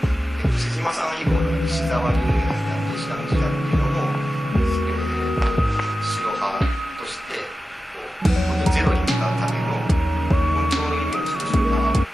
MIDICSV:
0, 0, Header, 1, 7, 480
1, 0, Start_track
1, 0, Tempo, 821918
1, 979, Time_signature, 4, 2, 24, 8
1, 7041, End_track
2, 0, Start_track
2, 0, Title_t, "Celesta"
2, 0, Program_c, 0, 8
2, 1221, Note_on_c, 0, 85, 57
2, 2227, Note_off_c, 0, 85, 0
2, 5059, Note_on_c, 0, 82, 78
2, 5204, Note_on_c, 0, 85, 56
2, 6016, Note_on_c, 0, 73, 56
2, 6066, Note_off_c, 0, 82, 0
2, 6199, Note_off_c, 0, 85, 0
2, 6954, Note_off_c, 0, 73, 0
2, 7041, End_track
3, 0, Start_track
3, 0, Title_t, "Flute"
3, 0, Program_c, 1, 73
3, 0, Note_on_c, 1, 84, 114
3, 263, Note_off_c, 1, 84, 0
3, 994, Note_on_c, 1, 76, 94
3, 1211, Note_off_c, 1, 76, 0
3, 1233, Note_on_c, 1, 80, 98
3, 1710, Note_on_c, 1, 87, 103
3, 1719, Note_off_c, 1, 80, 0
3, 1945, Note_off_c, 1, 87, 0
3, 1953, Note_on_c, 1, 85, 121
3, 2910, Note_on_c, 1, 87, 114
3, 2918, Note_off_c, 1, 85, 0
3, 4345, Note_off_c, 1, 87, 0
3, 4788, Note_on_c, 1, 80, 68
3, 4832, Note_on_c, 1, 78, 95
3, 4840, Note_off_c, 1, 80, 0
3, 5312, Note_on_c, 1, 80, 88
3, 5321, Note_off_c, 1, 78, 0
3, 5551, Note_on_c, 1, 82, 92
3, 5559, Note_off_c, 1, 80, 0
3, 5785, Note_off_c, 1, 82, 0
3, 5789, Note_on_c, 1, 82, 94
3, 6031, Note_on_c, 1, 85, 112
3, 6040, Note_off_c, 1, 82, 0
3, 6509, Note_on_c, 1, 87, 107
3, 6518, Note_off_c, 1, 85, 0
3, 6630, Note_on_c, 1, 85, 108
3, 6638, Note_off_c, 1, 87, 0
3, 7041, Note_off_c, 1, 85, 0
3, 7041, End_track
4, 0, Start_track
4, 0, Title_t, "Tine electric piano"
4, 0, Program_c, 2, 4
4, 0, Control_c, 2, 64, 127
4, 0, Note_on_c, 2, 58, 62
4, 0, Note_on_c, 2, 61, 60
4, 0, Note_on_c, 2, 68, 60
4, 0, Note_on_c, 2, 72, 74
4, 707, Note_off_c, 2, 58, 0
4, 715, Note_off_c, 2, 61, 0
4, 721, Note_on_c, 2, 51, 61
4, 723, Note_off_c, 2, 68, 0
4, 737, Note_on_c, 2, 61, 76
4, 744, Note_off_c, 2, 51, 0
4, 746, Control_c, 2, 64, 0
4, 749, Note_off_c, 2, 72, 0
4, 751, Note_on_c, 2, 51, 71
4, 759, Note_on_c, 2, 52, 82
4, 766, Note_on_c, 2, 71, 91
4, 850, Control_c, 2, 64, 127
4, 1915, Note_off_c, 2, 61, 0
4, 1922, Note_off_c, 2, 51, 0
4, 1926, Note_off_c, 2, 52, 0
4, 1929, Note_off_c, 2, 71, 0
4, 1932, Note_on_c, 2, 52, 51
4, 1940, Note_on_c, 2, 61, 45
4, 1947, Note_on_c, 2, 63, 46
4, 1955, Note_on_c, 2, 71, 55
4, 2641, Note_on_c, 2, 56, 81
4, 2656, Note_off_c, 2, 52, 0
4, 2657, Note_on_c, 2, 59, 70
4, 2660, Note_off_c, 2, 61, 0
4, 2663, Note_off_c, 2, 63, 0
4, 2666, Control_c, 2, 64, 0
4, 2667, Note_off_c, 2, 71, 0
4, 2671, Note_on_c, 2, 66, 76
4, 2686, Note_on_c, 2, 70, 85
4, 2761, Control_c, 2, 64, 127
4, 3827, Note_off_c, 2, 56, 0
4, 3835, Note_off_c, 2, 59, 0
4, 3842, Note_off_c, 2, 66, 0
4, 3850, Note_off_c, 2, 70, 0
4, 3866, Control_c, 2, 64, 0
4, 4799, Note_on_c, 2, 54, 66
4, 4815, Note_on_c, 2, 63, 60
4, 4829, Note_on_c, 2, 53, 64
4, 4845, Note_on_c, 2, 71, 60
4, 4870, Note_off_c, 2, 71, 0
4, 4883, Note_on_c, 2, 73, 77
4, 4934, Control_c, 2, 64, 127
4, 6706, Note_off_c, 2, 54, 0
4, 6714, Note_off_c, 2, 63, 0
4, 6718, Note_on_c, 2, 56, 68
4, 6721, Note_off_c, 2, 53, 0
4, 6733, Note_on_c, 2, 58, 63
4, 6747, Control_c, 2, 64, 0
4, 6748, Note_off_c, 2, 73, 0
4, 6748, Note_on_c, 2, 61, 64
4, 6763, Note_on_c, 2, 68, 60
4, 6789, Note_off_c, 2, 68, 0
4, 6801, Note_on_c, 2, 70, 80
4, 6854, Control_c, 2, 64, 127
4, 7041, Note_off_c, 2, 56, 0
4, 7041, Note_off_c, 2, 58, 0
4, 7041, Note_off_c, 2, 61, 0
4, 7041, Note_off_c, 2, 70, 0
4, 7041, End_track
5, 0, Start_track
5, 0, Title_t, "Analog synth pad"
5, 0, Program_c, 3, 89
5, 980, Note_on_c, 3, 47, 75
5, 981, Note_on_c, 3, 61, 85
5, 982, Note_on_c, 3, 49, 78
5, 982, Note_on_c, 3, 56, 75
5, 982, Note_on_c, 3, 59, 73
5, 2643, Note_off_c, 3, 47, 0
5, 2643, Note_off_c, 3, 61, 0
5, 2644, Note_off_c, 3, 49, 0
5, 2659, Note_on_c, 3, 51, 81
5, 2659, Note_on_c, 3, 66, 87
5, 2659, Note_on_c, 3, 70, 77
5, 3837, Note_off_c, 3, 56, 0
5, 3838, Note_off_c, 3, 59, 0
5, 3847, Note_off_c, 3, 51, 0
5, 3847, Note_off_c, 3, 66, 0
5, 3847, Note_off_c, 3, 70, 0
5, 4820, Note_on_c, 3, 49, 71
5, 4820, Note_on_c, 3, 63, 92
5, 4821, Note_on_c, 3, 51, 80
5, 4821, Note_on_c, 3, 58, 70
5, 4821, Note_on_c, 3, 61, 73
5, 6720, Note_off_c, 3, 49, 0
5, 6721, Note_off_c, 3, 51, 0
5, 6721, Note_off_c, 3, 61, 0
5, 6739, Note_on_c, 3, 49, 77
5, 6739, Note_on_c, 3, 56, 74
5, 6740, Note_on_c, 3, 61, 75
5, 7041, Note_off_c, 3, 49, 0
5, 7041, Note_off_c, 3, 56, 0
5, 7041, Note_off_c, 3, 58, 0
5, 7041, Note_off_c, 3, 61, 0
5, 7041, Note_off_c, 3, 63, 0
5, 7041, End_track
6, 0, Start_track
6, 0, Title_t, "808-style bass"
6, 0, Program_c, 4, 38
6, 20, Note_on_c, 4, 37, 100
6, 250, Note_off_c, 4, 37, 0
6, 261, Note_on_c, 4, 46, 108
6, 491, Note_off_c, 4, 46, 0
6, 741, Note_on_c, 4, 37, 101
6, 1201, Note_off_c, 4, 37, 0
6, 1221, Note_on_c, 4, 37, 100
6, 1336, Note_off_c, 4, 37, 0
6, 1340, Note_on_c, 4, 37, 102
6, 1455, Note_off_c, 4, 37, 0
6, 1462, Note_on_c, 4, 44, 98
6, 1691, Note_off_c, 4, 44, 0
6, 1940, Note_on_c, 4, 49, 100
6, 2170, Note_off_c, 4, 49, 0
6, 2180, Note_on_c, 4, 49, 102
6, 2640, Note_off_c, 4, 49, 0
6, 2660, Note_on_c, 4, 39, 98
6, 3120, Note_off_c, 4, 39, 0
6, 3141, Note_on_c, 4, 32, 102
6, 3255, Note_off_c, 4, 32, 0
6, 3260, Note_on_c, 4, 44, 91
6, 3605, Note_off_c, 4, 44, 0
6, 4820, Note_on_c, 4, 39, 110
6, 5050, Note_off_c, 4, 39, 0
6, 5061, Note_on_c, 4, 39, 99
6, 5291, Note_off_c, 4, 39, 0
6, 5302, Note_on_c, 4, 46, 99
6, 5762, Note_off_c, 4, 46, 0
6, 5780, Note_on_c, 4, 39, 102
6, 6010, Note_off_c, 4, 39, 0
6, 6020, Note_on_c, 4, 39, 105
6, 6481, Note_off_c, 4, 39, 0
6, 6739, Note_on_c, 4, 34, 115
6, 6970, Note_off_c, 4, 34, 0
6, 6980, Note_on_c, 4, 41, 107
6, 7041, Note_off_c, 4, 41, 0
6, 7041, End_track
7, 0, Start_track
7, 0, Title_t, "Drums"
7, 19, Note_on_c, 9, 36, 94
7, 20, Note_on_c, 9, 42, 67
7, 77, Note_off_c, 9, 36, 0
7, 79, Note_off_c, 9, 42, 0
7, 259, Note_on_c, 9, 36, 91
7, 318, Note_off_c, 9, 36, 0
7, 496, Note_on_c, 9, 42, 62
7, 505, Note_on_c, 9, 26, 111
7, 554, Note_off_c, 9, 42, 0
7, 563, Note_off_c, 9, 26, 0
7, 740, Note_on_c, 9, 36, 105
7, 741, Note_on_c, 9, 42, 41
7, 798, Note_off_c, 9, 36, 0
7, 800, Note_off_c, 9, 42, 0
7, 820, Note_on_c, 9, 42, 57
7, 879, Note_off_c, 9, 42, 0
7, 899, Note_on_c, 9, 42, 70
7, 958, Note_off_c, 9, 42, 0
7, 979, Note_on_c, 9, 42, 73
7, 1037, Note_off_c, 9, 42, 0
7, 1218, Note_on_c, 9, 42, 72
7, 1219, Note_on_c, 9, 36, 84
7, 1276, Note_off_c, 9, 42, 0
7, 1278, Note_off_c, 9, 36, 0
7, 1338, Note_on_c, 9, 36, 90
7, 1397, Note_off_c, 9, 36, 0
7, 1458, Note_on_c, 9, 42, 71
7, 1462, Note_on_c, 9, 26, 101
7, 1516, Note_off_c, 9, 42, 0
7, 1521, Note_off_c, 9, 26, 0
7, 1696, Note_on_c, 9, 42, 66
7, 1755, Note_off_c, 9, 42, 0
7, 1938, Note_on_c, 9, 36, 99
7, 1940, Note_on_c, 9, 42, 65
7, 1997, Note_off_c, 9, 36, 0
7, 1998, Note_off_c, 9, 42, 0
7, 2179, Note_on_c, 9, 36, 93
7, 2237, Note_off_c, 9, 36, 0
7, 2413, Note_on_c, 9, 42, 63
7, 2422, Note_on_c, 9, 26, 115
7, 2472, Note_off_c, 9, 42, 0
7, 2480, Note_off_c, 9, 26, 0
7, 2659, Note_on_c, 9, 36, 108
7, 2659, Note_on_c, 9, 42, 39
7, 2717, Note_off_c, 9, 36, 0
7, 2717, Note_off_c, 9, 42, 0
7, 2738, Note_on_c, 9, 42, 57
7, 2796, Note_off_c, 9, 42, 0
7, 2818, Note_on_c, 9, 42, 68
7, 2876, Note_off_c, 9, 42, 0
7, 2898, Note_on_c, 9, 42, 73
7, 2957, Note_off_c, 9, 42, 0
7, 3137, Note_on_c, 9, 42, 64
7, 3139, Note_on_c, 9, 36, 84
7, 3196, Note_off_c, 9, 42, 0
7, 3197, Note_off_c, 9, 36, 0
7, 3258, Note_on_c, 9, 36, 93
7, 3258, Note_on_c, 9, 42, 67
7, 3316, Note_off_c, 9, 42, 0
7, 3317, Note_off_c, 9, 36, 0
7, 3378, Note_on_c, 9, 42, 77
7, 3383, Note_on_c, 9, 26, 110
7, 3437, Note_off_c, 9, 42, 0
7, 3441, Note_off_c, 9, 26, 0
7, 3619, Note_on_c, 9, 42, 65
7, 3677, Note_off_c, 9, 42, 0
7, 3859, Note_on_c, 9, 36, 103
7, 3864, Note_on_c, 9, 38, 84
7, 3918, Note_off_c, 9, 36, 0
7, 3922, Note_off_c, 9, 38, 0
7, 4819, Note_on_c, 9, 36, 118
7, 4819, Note_on_c, 9, 42, 75
7, 4819, Note_on_c, 9, 49, 97
7, 4877, Note_off_c, 9, 36, 0
7, 4877, Note_off_c, 9, 42, 0
7, 4877, Note_off_c, 9, 49, 0
7, 5058, Note_on_c, 9, 42, 78
7, 5060, Note_on_c, 9, 36, 85
7, 5117, Note_off_c, 9, 42, 0
7, 5118, Note_off_c, 9, 36, 0
7, 5179, Note_on_c, 9, 36, 94
7, 5237, Note_off_c, 9, 36, 0
7, 5300, Note_on_c, 9, 42, 75
7, 5304, Note_on_c, 9, 38, 108
7, 5358, Note_off_c, 9, 42, 0
7, 5363, Note_off_c, 9, 38, 0
7, 5537, Note_on_c, 9, 42, 68
7, 5595, Note_off_c, 9, 42, 0
7, 5778, Note_on_c, 9, 36, 97
7, 5780, Note_on_c, 9, 42, 74
7, 5837, Note_off_c, 9, 36, 0
7, 5839, Note_off_c, 9, 42, 0
7, 6018, Note_on_c, 9, 36, 94
7, 6077, Note_off_c, 9, 36, 0
7, 6254, Note_on_c, 9, 42, 67
7, 6263, Note_on_c, 9, 38, 114
7, 6313, Note_off_c, 9, 42, 0
7, 6321, Note_off_c, 9, 38, 0
7, 6498, Note_on_c, 9, 42, 44
7, 6498, Note_on_c, 9, 46, 76
7, 6556, Note_off_c, 9, 42, 0
7, 6556, Note_off_c, 9, 46, 0
7, 6578, Note_on_c, 9, 42, 57
7, 6636, Note_off_c, 9, 42, 0
7, 6657, Note_on_c, 9, 42, 74
7, 6716, Note_off_c, 9, 42, 0
7, 6737, Note_on_c, 9, 42, 77
7, 6738, Note_on_c, 9, 36, 119
7, 6795, Note_off_c, 9, 42, 0
7, 6796, Note_off_c, 9, 36, 0
7, 6977, Note_on_c, 9, 42, 76
7, 6978, Note_on_c, 9, 36, 89
7, 7035, Note_off_c, 9, 42, 0
7, 7037, Note_off_c, 9, 36, 0
7, 7041, End_track
0, 0, End_of_file